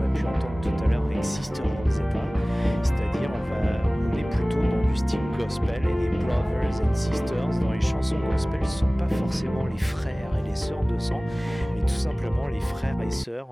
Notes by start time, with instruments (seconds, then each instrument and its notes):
Already playing: fingered electric bass C2, grand piano C3 C4 E4 G4 A#4 C5, horn section E3 G3 A#3 E4, tonewheel organ A#4 E5 G5 C6
0.14 snare, ride, tambourine
0.26 grand piano C4 E4 G4 A#4 C5
0.35 fingered electric bass E2, kick, clap, ride, tambourine
0.65 grand piano C4 E4 G4 A#4 C5, kick, snare, ride, tambourine
0.86 fingered electric bass D2, grand piano D3, tonewheel organ A4 D5 F#5, kick, ride, tambourine
1.14 fingered electric bass G2, grand piano C4 D4 F#4 A4 C5, snare, ride, tambourine
1.36 fingered electric bass F#1, clap, ride, tambourine
1.50 grand piano C4 D4 F#4 A4 D5
1.64 kick, snare, ride, tambourine
1.85 fingered electric bass G1, grand piano G2 A#3 D4 F4 G4 A#4, horn section G3 A#3 D4 G4, tonewheel organ A#4 F5 G5 D6, kick, ride, tambourine
2.14 snare, ride, tambourine
2.24 grand piano A#3 D4 F4 G4 A#4
2.34 fingered electric bass A#1, horn section D4 F4 A#4 D5, kick, clap, ride, tambourine
2.64 grand piano A#3 D4 F4 G4 A#4, kick, snare, ride, tambourine
2.85 fingered electric bass F1, horn section C4 F4 C5, kick, ride, tambourine
3.13 fingered electric bass C2, grand piano A#3 D4 F4 G4 A#4, horn section D4 D5, snare, ride, tambourine
3.34 fingered electric bass F1, horn section C4 F4 C5, clap, ride, tambourine
3.49 grand piano A#3 D4 F4 G4 C5
3.63 kick, snare, ride, tambourine
3.84 fingered electric bass G1, grand piano G2 A#3 C4 F4 G4 A#4, horn section A#3 F4 A#4, tonewheel organ A#3 C6, kick, ride, tambourine
4.13 horn section G3 G4, snare, ride, tambourine
4.23 grand piano A#3 C4 F4 G4 A#4
4.33 fingered electric bass A#1, horn section A3 C4 F4 A4, kick, clap, ride, tambourine
4.62 grand piano A#3 C4 F4 G4 A4, kick, snare, ride, tambourine
4.83 fingered electric bass C2, horn section A#3 F4 A#4, kick, ride, tambourine
5.12 fingered electric bass D2, grand piano A#3 C4 F4 G4 A#4, snare, ride, tambourine
5.32 fingered electric bass G1, clap, ride, tambourine
5.48 grand piano A#3 C4 F4 G4 C5
5.62 kick, snare, ride, tambourine
5.81 fingered electric bass F1, horn section F3 A3 C4 F4, grand piano A3 C4 E4 F4 A4, tonewheel organ A4 C5 E5, kick, ride, tambourine
6.12 snare, ride, tambourine
6.23 grand piano A3 C4 E4 F4 A4
6.33 fingered electric bass G1, horn section A3 C4 E4 A4, kick, clap, ride, tambourine
6.62 grand piano A3 C4 E4 F4 G4, kick, snare, ride, tambourine
6.82 fingered electric bass A1, horn section G3 C4 E4 G4, kick, ride, tambourine
7.11 fingered electric bass C2, grand piano A3 C4 E4 F4 A4, snare, ride, tambourine
7.32 fingered electric bass A#1, horn section F3 F4, clap, ride, tambourine
7.47 grand piano A3 C4 E4 F4 A4
7.61 horn section E3 G3 C4 E4, kick, snare, ride, tambourine
7.82 fingered electric bass C2, grand piano C3 G3 C4 E4 G4 C5, tonewheel organ G4 C5 E5, kick, ride, tambourine
8.11 snare, ride, tambourine
8.21 grand piano G3 C4 E4 G4 A4
8.31 fingered electric bass G1, kick, clap, ride, tambourine
8.61 grand piano G3 C4 E4 G4 D5, kick, snare, ride, tambourine
8.82 fingered electric bass C2, kick, ride, tambourine
9.10 fingered electric bass A#1, grand piano G3 C4 E4 G4 C5, snare, ride, tambourine
9.31 fingered electric bass F1, snare, clap, tambourine
9.46 grand piano G3 C4 E4 G4 A4, high tom
9.60 mid tom, tambourine
9.71 floor tom
9.81 fingered electric bass G1, grand piano G2 D4 F4 G4 A#4, horn section G3 A#3 D4 G4, kick, closed hi-hat
10.10 fingered electric bass F1, cross-stick, closed hi-hat
10.21 grand piano D4 F4 G4 C5
10.32 fingered electric bass G1, kick, closed hi-hat
10.61 grand piano D4 F4 G4 A4, kick, cross-stick, closed hi-hat
10.82 fingered electric bass A#1, horn section A#3 D4 F4 A#4, kick, closed hi-hat
10.97 grand piano D4 F4 G4 A#4
11.11 fingered electric bass A1, cross-stick, closed hi-hat
11.32 fingered electric bass A1, closed hi-hat
11.47 grand piano D4 F4 G4 A#4
11.61 fingered electric bass A#1, kick, cross-stick, closed hi-hat
11.82 fingered electric bass C2, grand piano C3 C4 F4 G4 A#4, horn section A#3 F4 G4 A#4, kick, closed hi-hat
12.11 fingered electric bass A1, cross-stick, closed hi-hat
12.22 grand piano C4 F4 G4 C5
12.32 fingered electric bass G1, kick, closed hi-hat
12.61 grand piano C4 F4 G4 C5 A5, kick, cross-stick, closed hi-hat
12.83 fingered electric bass A#1, grand piano G5, kick, closed hi-hat
12.98 grand piano C4 F4 G4 A4
13.12 fingered electric bass C2, cross-stick, closed hi-hat